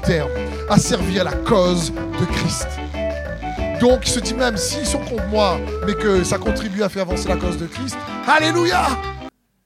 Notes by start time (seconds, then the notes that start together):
0.03 D2 D5, bombo low, bombo rim, cowbell, high conga, long guiro
0.19 D4 F#4 A4 B4
0.36 D4 F#4 A4, bombo rim, high conga, short guiro
0.51 A4, bombo rim, short guiro
0.68 A1, bombo rim, cowbell, high conga, low conga, long guiro
0.84 D4 F#4 A4
1.00 F#2 D4 F#4 G4 A4, bombo low, bombo rim, high conga, low timbale, short guiro
1.16 F#4, bombo rim, short guiro
1.32 A1 E4, bombo low, bombo rim, cowbell, high conga, low conga, long guiro
1.49 C4 E4 F#4 A4
1.64 C4 E4 A4, bombo rim, high conga, short guiro
1.81 bombo rim, short guiro
1.96 G1 B3, bombo rim, cowbell, high conga, low conga, long guiro
2.12 D4 G4 B4
2.29 B1 D4 G4 B4, bombo low, bombo rim, high conga, low timbale, short guiro
2.45 E4, bombo rim, short guiro
2.61 D2 F#4, bombo low, bombo rim, cowbell, high conga, long guiro
2.77 D4 F#4 A4
2.93 D4 F#4 A4 E5, bombo rim, high conga, short guiro
3.10 D5, bombo rim, short guiro
3.25 A1 D5, bombo rim, cowbell, high conga, low conga, long guiro
3.42 D4 F#4 A4 F#5
3.57 F#2 D4 F#4 A4 E5, bombo low, bombo rim, high conga, low timbale, short guiro
3.74 D5, bombo rim, short guiro
3.89 A1 C5, bombo low, bombo rim, cowbell, high conga, low conga, long guiro
4.06 C4 E4 A4 B4
4.22 C4 E4 A4, bombo rim, high conga, short guiro
4.38 C5, bombo rim, short guiro
4.53 G1 B4, bombo rim, cowbell, high conga, low conga, long guiro
4.71 D4 G4 B4 D5
4.86 B1 D4 G4 B4, bombo low, bombo rim, high conga, low conga, short guiro
5.02 bombo rim, short guiro
5.18 D2 D5, bombo low, bombo rim, cowbell, high conga, long guiro
5.34 D4 F#4 A4 B4
5.50 D4 F#4 A4, bombo rim, high conga, short guiro
5.67 A4, bombo rim, short guiro
5.82 A1, bombo rim, cowbell, high conga, low conga, long guiro
5.98 D4 F#4 A4
6.14 F#2 D4 F#4 A4, bombo low, bombo rim, high conga, short guiro
6.31 bombo rim, short guiro
6.46 A1 C4 E4 A4 C5, bombo low, high conga, high timbale, long guiro
7.10 D2 D4 F#4 A4, bombo low, high conga, high timbale, long guiro
7.27 D2 D4 F#4 A4, bombo low, high conga, high timbale, long guiro
7.42 D2 D4 F#4 A4, bombo low, high conga, high timbale, long guiro
7.75 G2 E4, high timbale, long guiro
7.91 B3 D4 G4
8.07 B3 D4 E4 G4, high conga, high timbale, short guiro
8.23 E4, high timbale, short guiro
8.39 B2 G4, high timbale, long guiro
8.55 B3 D4 G4 B4
8.70 D2 B3 D4 G4 A4, high conga, high timbale, short guiro
8.87 G4, high timbale, short guiro
9.02 C2 G4, high timbale, long guiro
9.18 C4 E4 G4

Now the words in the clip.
terme, à servir la cause de Christ. Donc il se dit même, s'ils sont contre moi, mais que ça contribue à faire avancer la cause de Christ, Alléluia